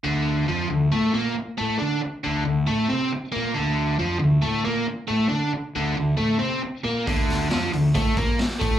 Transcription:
<<
  \new Staff \with { instrumentName = "Overdriven electric guitar" } { \time 4/4 \key d \minor \tempo 4 = 137 d4 f8 d8 a8 bes8 r8 a8 | d'8 r8 d8 d8 a8 c'8 r8 bes8 | d4 f8 d8 a8 bes8 r8 a8 | d'8 r8 d8 d8 a8 c'8 r8 bes8 |
d4 f8 d8 a8 bes8 r8 a8 | }
  \new Staff \with { instrumentName = "Fingered electric bass" } { \clef bass \time 4/4 \key d \minor d,4 f,8 d,8 a,8 bes,8 r8 a,8 | d8 r8 d,8 d,8 a,8 c8 r8 bes,8 | d,4 f,8 d,8 a,8 bes,8 r8 a,8 | d8 r8 d,8 d,8 a,8 c8 r8 bes,8 |
d,4 f,8 d,8 a,8 bes,8 r8 a,8 | }
  \new DrumStaff \with { instrumentName = "Drums" } \drummode { \time 4/4 r4 r4 r4 r4 | r4 r4 r4 r4 | r4 r4 r4 r4 | r4 r4 r4 r4 |
<hho bd>8 <hho sn>8 <hho sn>8 hho8 <hho bd>8 <hho bd>8 <hho sn>16 sn16 <hho bd>8 | }
>>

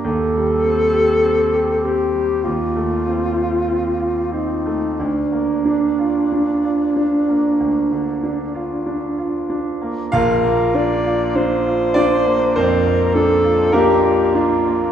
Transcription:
<<
  \new Staff \with { instrumentName = "Alto saxophone" } { \time 4/4 \key bes \major \tempo 4 = 48 a'4. g'8 f'4. ees'8 | d'2.~ d'8 r8 | bes'8 d''8 c''4 bes'8 a'8 g'8 f'8 | }
  \new Staff \with { instrumentName = "Grand piano" } { \time 4/4 \key bes \major << { r1 | r1 | <f' f''>4. <d' d''>8 <c' c''>4 <bes bes'>4 | } \\ { ees,16 g16 c'16 g'16 c'16 g'16 c'16 g16 ees,16 a16 c'16 f'16 c'16 f'16 c'16 a16 | d,16 bes16 d'16 f'16 d'16 f'16 d'16 bes16 d,16 d16 d'16 f'16 d'16 f'16 d'16 bes16 | bes,,16 bes16 d'16 f'16 d'16 f'8 bes16 f,16 bes16 d'16 f'16 d'16 f'16 d'16 bes16 | } >> }
>>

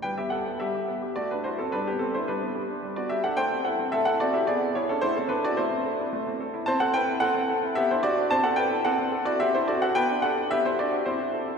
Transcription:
\new Staff \with { instrumentName = "Grand piano" } { \time 3/4 \key g \major \tempo 4 = 109 << { <b' g''>16 <g' e''>16 <a' fis''>8 <g' e''>4 <fis' d''>16 <d' b'>16 <e' c''>16 <c' a'>16 | <d' b'>16 <b g'>16 <c' a'>16 <e' c''>16 <d' b'>4~ <d' b'>16 <fis' d''>16 <g' e''>16 <a' fis''>16 | <c'' g''>8 <a' fis''>8 <a' e''>16 <a' fis''>16 <fis' d''>16 <g' e''>16 <gis' d''>8 <e' cis''>16 <cis' a'>16 | <e' c''>16 <c' a'>16 <d' b'>16 <fis' d''>16 <e' c''>4. r8 |
<c'' a''>16 <a' fis''>16 <b' g''>8 <a' fis''>4 <g' e''>16 <e' c''>16 <fis' d''>8 | <c'' a''>16 <a' fis''>16 <b' g''>8 <a' fis''>8. <fis' d''>16 <g' e''>16 <e' c''>16 <fis' d''>16 <a' fis''>16 | <b' g''>8 <a' fis''>8 <g' e''>16 <e' c''>16 <fis' d''>8 <e' c''>4 | } \\ { g16 b16 g'16 b16 g16 g'16 b16 g'16 a16 a16 fis'16 r16 | g16 r16 g'16 d'16 g16 b16 g'16 d'16 g16 b16 r16 d'16 | a16 c'16 e'16 c'16 a16 e'16 c'16 e'16 b16 b16 gis'16 d'16 | a16 r16 a'16 e'16 a16 c'16 a'16 e'16 a16 c'16 a'16 e'16 |
c'16 c'16 a'16 e'16 c'16 c'16 a'16 e'16 b16 d'16 g'16 d'16 | c'16 c'16 a'16 e'16 c'16 c'16 a'16 e'16 c'16 d'16 a'16 fis'16 | b16 d'16 g'16 d'16 b16 g'16 d'16 g'16 c'16 e'16 a'16 e'16 | } >> }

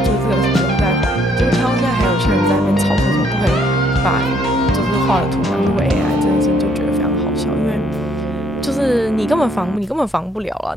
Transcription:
<<
  \new Staff \with { instrumentName = "Lead electric guitar" } { \time 4/4 \key d \minor \tempo 4 = 123 r8 c''16 d''16 f''16 g''2 d''16 c''8 | bes'4 r8 bes''4 g''8 f''4 | f''8 c''8 bes'8 c''4 r4. | r1 |
r1 | }
  \new Staff \with { instrumentName = "String machine" } { \time 4/4 \key d \minor <f bes c' bes' c''>1~ | <f bes c' bes' c''>1~ | <f bes c' bes' c''>1 | <f c' d' a' c''>1~ |
<f c' d' a' c''>1 | }
  \new Staff \with { instrumentName = "Clean electric guitar" } { \clef bass \time 4/4 \key d \minor c4. d8 f16 bes,8 bes,4 bes,16 | bes,16 bes,16 g,4. c16 d16 bes,8 c4~ | c4. g,16 bes,16 c4 g8 bes,16 c16 | <d f c' d' a'>1~ |
<d f c' d' a'>1 | }
  \new Staff \with { instrumentName = "Picked electric bass" } { \clef bass \time 4/4 \key d \minor c,4. d,8 f,16 bes,,8 bes,,4 bes,,16 | bes,,16 bes,,16 g,,4. c,16 d,16 bes,,8 c,4~ | c,4. g,,16 bes,,16 c,4 g,8 bes,,16 c,16 | d,1~ |
d,1 | }
  \new DrumStaff \with { instrumentName = "Drums" } \drummode { \time 4/4 <hho bd>4 <hho sn>8 bd8 <hho bd>8. bd16 <hho sn>4 | <hho bd>8 bd8 hho4 <hho bd>4 <hho bd>4 | <hho bd>4 hho8 bd8 hho4 sn8 toml16 tomfh16 | <cymc bd tomfh>4 r4 r4 r4 |
r4 r4 r4 r4 | }
>>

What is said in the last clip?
就是这个是不用再怀疑。就是看到现在还有一些人在那边吵说什么不可以把 就是画的图拿去喂 AI 这件事情，就觉得非常好笑，因为。就是你根本防，你根本防不了啦。